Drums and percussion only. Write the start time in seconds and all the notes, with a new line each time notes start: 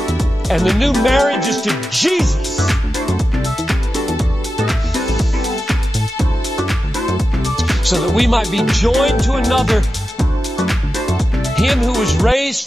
0.08 closed hi-hat, shaker
0.20 kick, closed hi-hat, shaker
0.45 kick, open hi-hat, shaker
0.58 closed hi-hat, shaker
0.69 kick, clap, closed hi-hat, shaker
0.94 open hi-hat, shaker
1.08 closed hi-hat, shaker
1.19 closed hi-hat, shaker
1.44 open hi-hat, shaker
1.58 closed hi-hat, shaker
1.69 clap, closed hi-hat, shaker
1.83 clap, closed hi-hat, shaker
1.94 open hi-hat, shaker
2.08 closed hi-hat, shaker
2.19 kick, closed hi-hat, shaker
2.44 open hi-hat, shaker
2.58 closed hi-hat, shaker
2.69 kick, clap, closed hi-hat, shaker
2.94 open hi-hat, shaker
3.08 closed hi-hat, shaker
3.19 kick, closed hi-hat, shaker
3.33 clap
3.44 open hi-hat, shaker
3.58 closed hi-hat, shaker
3.69 kick, clap, closed hi-hat, shaker
3.83 closed hi-hat, shaker
3.94 open hi-hat, shaker
4.08 closed hi-hat, shaker
4.19 kick, closed hi-hat, shaker
4.44 open hi-hat, shaker
4.58 closed hi-hat, shaker
4.69 kick, clap, closed hi-hat, shaker
4.94 open hi-hat, shaker
5.08 closed hi-hat, shaker
5.19 kick, closed hi-hat, shaker
5.44 open hi-hat, shaker
5.58 closed hi-hat, shaker
5.69 kick, clap, closed hi-hat, shaker
5.83 closed hi-hat, shaker
5.94 open hi-hat, shaker
6.08 closed hi-hat, shaker
6.19 kick, closed hi-hat, shaker
6.44 open hi-hat, shaker
6.58 closed hi-hat, shaker
6.69 kick, clap, closed hi-hat, shaker
6.94 open hi-hat, shaker
7.08 closed hi-hat, shaker
7.20 kick, closed hi-hat, shaker
7.33 clap
7.45 open hi-hat, shaker
7.58 closed hi-hat, shaker
7.69 kick, clap, closed hi-hat, shaker
7.83 closed hi-hat, shaker
7.94 open hi-hat, shaker
8.08 closed hi-hat, shaker
8.19 kick, closed hi-hat, shaker
8.44 open hi-hat, shaker
8.58 closed hi-hat, shaker
8.69 kick, clap, closed hi-hat, shaker
8.94 open hi-hat, shaker
9.08 closed hi-hat, shaker
9.19 kick, closed hi-hat, shaker
9.44 open hi-hat, shaker
9.58 closed hi-hat, shaker
9.69 kick, clap, closed hi-hat, shaker
9.83 closed hi-hat, shaker
9.94 open hi-hat, shaker
10.08 closed hi-hat, shaker
10.19 kick, closed hi-hat, shaker
10.44 open hi-hat, shaker
10.58 closed hi-hat, shaker
10.69 kick, clap, closed hi-hat, shaker
10.94 open hi-hat, shaker
11.08 closed hi-hat, shaker
11.19 kick, closed hi-hat, shaker
11.33 clap
11.44 open hi-hat, shaker
11.58 closed hi-hat, shaker
11.69 kick, clap, closed hi-hat, shaker
11.83 closed hi-hat, shaker
11.94 open hi-hat, shaker
12.08 closed hi-hat, shaker
12.20 kick, closed hi-hat, shaker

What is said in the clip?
And the new marriage is to Jesus. so that we might be joined to another, Him who was raised